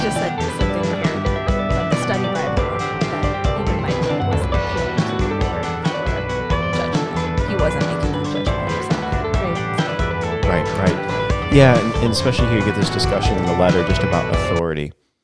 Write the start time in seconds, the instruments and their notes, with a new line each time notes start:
Already playing: picked electric bass D2, clean electric guitar E2 B2 E3 G3 D4 G4 B4, trumpet G5
0.16 picked electric bass E3, clean electric guitar D4 D5, snare, closed hi-hat
0.26 clean electric guitar F#5
0.38 picked electric bass E2, clean electric guitar E2 G4 A4, snare, closed hi-hat
0.48 clean electric guitar B4
0.59 picked electric bass G2, clean electric guitar G2 E4 B4, kick, closed hi-hat
0.70 clean electric guitar D5
0.81 clean electric guitar D4 B4, snare, closed hi-hat
0.91 picked electric bass G3, clean electric guitar D5
1.02 clean electric guitar D3 B3 E5, trumpet G4, snare, closed hi-hat
1.15 picked electric bass G2
1.25 clean electric guitar D4 B4, kick, closed hi-hat
1.36 clean electric guitar E5
1.47 picked electric bass G3, clean electric guitar B3 B4, trumpet E5, kick, closed hi-hat
1.59 clean electric guitar D5
1.69 clean electric guitar G2 D4 B4, picked electric bass B2, kick, snare, closed hi-hat
1.80 clean electric guitar D5
1.91 clean electric guitar A2 D5, picked electric bass B2, trumpet D5, snare, closed hi-hat
2.02 clean electric guitar F#5
2.12 clean electric guitar B2, trumpet G4, closed hi-hat
2.24 picked electric bass G3, clean electric guitar D5
2.35 clean electric guitar C3 B4, trumpet F#4, closed hi-hat
2.46 picked electric bass A1, clean electric guitar D5
2.56 picked electric bass D2, clean electric guitar D3 C4 B4, trumpet G4, kick, closed hi-hat
2.79 clean electric guitar C4 F#5, snare, closed hi-hat
2.90 picked electric bass A1
3.01 clean electric guitar G3 C4 E5, snare, closed hi-hat
3.13 picked electric bass D3
3.23 clean electric guitar C4 D5, kick, snare, closed hi-hat
3.34 clean electric guitar G4
3.44 picked electric bass C2, clean electric guitar C4 D5, kick, closed hi-hat
3.56 clean electric guitar A4
3.66 picked electric bass G2, clean electric guitar A2 C4, kick, closed hi-hat
3.77 picked electric bass C2, clean electric guitar C5
3.87 clean electric guitar B2 B4, snare
4.01 snare
4.09 clean electric guitar C3 D5, picked electric bass D3
4.20 clean electric guitar F#5, mid tom
4.31 picked electric bass D2, clean electric guitar D3 A4, mid tom
4.42 clean electric guitar B4, floor tom
4.52 clean electric guitar E2 E3 G3 D4 F#4 D5, picked electric bass E2, trumpet B4, kick, crash
4.74 picked electric bass B1, clean electric guitar G3 B4, closed hi-hat
4.86 clean electric guitar F#4
4.96 picked electric bass A2, clean electric guitar E3 G4, trumpet F#4, snare, closed hi-hat
5.09 clean electric guitar F#4
5.19 picked electric bass G2, clean electric guitar D4, kick, snare, closed hi-hat
5.29 trumpet G4, clean electric guitar A4
5.41 clean electric guitar G3 F#5, trumpet A4, kick, snare, closed hi-hat
5.52 picked electric bass E2, clean electric guitar D5
5.63 picked electric bass E2, clean electric guitar D4 F#5, snare, closed hi-hat
5.84 clean electric guitar F#4 G5, trumpet B4, snare, closed hi-hat
5.94 clean electric guitar D5
6.06 picked electric bass B1, clean electric guitar D4 E5, kick, snare, closed hi-hat
6.18 clean electric guitar B4
6.29 clean electric guitar E2 F#4, closed hi-hat
6.40 clean electric guitar A4
6.50 picked electric bass E2, clean electric guitar E2 F#4 B4, trumpet D5, kick, closed hi-hat
6.63 clean electric guitar C5
6.73 picked electric bass E2, clean electric guitar G3 B4, snare, closed hi-hat
6.93 picked electric bass D3, clean electric guitar E3 A4, trumpet A4, snare, closed hi-hat
7.07 clean electric guitar G4
7.15 picked electric bass E2, clean electric guitar D4 B4, snare, closed hi-hat
7.27 clean electric guitar B4
7.38 clean electric guitar G3, trumpet B4, kick, closed hi-hat
7.48 picked electric bass B1, clean electric guitar D5
7.59 picked electric bass B1, clean electric guitar D4 D5, kick, closed hi-hat
7.71 clean electric guitar B4
7.79 picked electric bass E2, clean electric guitar E2 D5, snare, closed hi-hat
8.03 clean electric guitar F#2 A4, picked electric bass D3, kick, snare, closed hi-hat
8.14 clean electric guitar B4
8.24 clean electric guitar G2 C5, closed hi-hat
8.35 clean electric guitar B4
8.46 picked electric bass A1, clean electric guitar A2 E4 D5, trumpet C5, kick, closed hi-hat
8.68 picked electric bass E2, clean electric guitar G3 B4, snare, closed hi-hat
8.80 clean electric guitar F#4
8.89 picked electric bass D2, clean electric guitar D3 G4, trumpet B4, snare, closed hi-hat
9.02 clean electric guitar F#4
9.12 picked electric bass D2, clean electric guitar D4, kick, closed hi-hat
9.23 trumpet A4, clean electric guitar A4
9.34 clean electric guitar G3 E5, trumpet G4, kick, closed hi-hat
9.44 picked electric bass A1, clean electric guitar D5
9.55 picked electric bass A1, clean electric guitar D4 F#5, closed hi-hat
9.78 clean electric guitar E4 G5, trumpet B4, snare, closed hi-hat
9.89 clean electric guitar D5
9.99 picked electric bass E2, clean electric guitar D4 E5, kick, closed hi-hat
10.11 clean electric guitar B4
10.21 clean electric guitar A2 E4, trumpet A4, closed hi-hat
10.32 clean electric guitar A4
10.43 picked electric bass A1, clean electric guitar A2 E4 B4, trumpet A4, kick, closed hi-hat
10.54 clean electric guitar C5
10.64 picked electric bass A1, clean electric guitar G3 B4, snare, closed hi-hat
10.87 picked electric bass F#2, clean electric guitar D3 A4, trumpet B4, snare, closed hi-hat
10.98 clean electric guitar G4
11.09 picked electric bass A1, clean electric guitar D4 B4, snare, closed hi-hat
11.20 clean electric guitar B4
11.30 clean electric guitar G3, trumpet D5, kick, closed hi-hat
11.42 picked electric bass E2, clean electric guitar D5
11.52 picked electric bass E2, clean electric guitar D4 D5, kick, closed hi-hat
11.62 clean electric guitar B4
11.73 picked electric bass A1, clean electric guitar A2 D5, snare, closed hi-hat
11.94 picked electric bass F1, clean electric guitar G2 A4, kick, closed hi-hat
12.06 clean electric guitar B4
12.16 clean electric guitar F#2 C5, snare, closed hi-hat
12.28 clean electric guitar B4
12.38 picked electric bass E1, clean electric guitar E2 F#4 D5, trumpet B4, kick, closed hi-hat
12.59 picked electric bass B1, clean electric guitar G3 B4, closed hi-hat
12.70 clean electric guitar F#4
12.81 picked electric bass A1, clean electric guitar E3 G4, trumpet F#4, snare, closed hi-hat
12.92 clean electric guitar F#4
13.04 picked electric bass G1, clean electric guitar D4, kick, snare, closed hi-hat
13.13 trumpet G4, clean electric guitar A4
13.23 clean electric guitar G3 F#5, trumpet A4, kick, snare, closed hi-hat
13.34 picked electric bass E1, clean electric guitar D5
13.45 picked electric bass E1, clean electric guitar D4 F#5, closed hi-hat
13.67 clean electric guitar E4 G5, trumpet B4, snare, closed hi-hat
13.78 clean electric guitar F#4 D5
13.89 picked electric bass B1, clean electric guitar B3 E5, kick, closed hi-hat
14.00 clean electric guitar D4 B4
14.10 clean electric guitar E2 F#4, closed hi-hat
14.22 clean electric guitar A4
14.32 picked electric bass E1, clean electric guitar E2 E4 B4, trumpet D5, kick, closed hi-hat
14.44 clean electric guitar F#4 C5
14.54 picked electric bass E1, clean electric guitar G3 B4, closed hi-hat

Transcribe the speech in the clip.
just said something in here from the study Bible that even Michael was appealing to the Lord for judgment. He wasn't making that judgment himself, right? So, right, right. Yeah, and, and especially here, you get this discussion in the letter just about authority